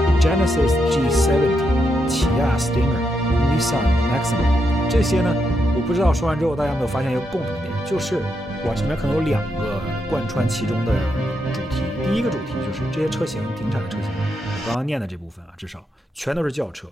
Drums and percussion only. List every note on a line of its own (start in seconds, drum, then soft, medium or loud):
0.07 taiko medium
0.61 taiko medium
1.15 taiko medium
1.68 taiko medium
2.22 taiko medium
2.75 taiko medium
3.31 taiko medium
3.85 taiko medium
4.39 taiko medium
4.94 taiko medium
5.50 taiko medium
6.05 taiko medium
6.60 taiko soft
10.90 taiko medium
11.71 taiko soft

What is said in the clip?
Genesis G70、起亚 Stinger、Nissan Maxima 这些呢？我不知道说完之后大家有没有发现一个共同点，就是我这里面可能有两个贯穿其中的主题。第一个主题就是这些车型停产的车型，我刚刚念的这部分啊，至少全都是轿车。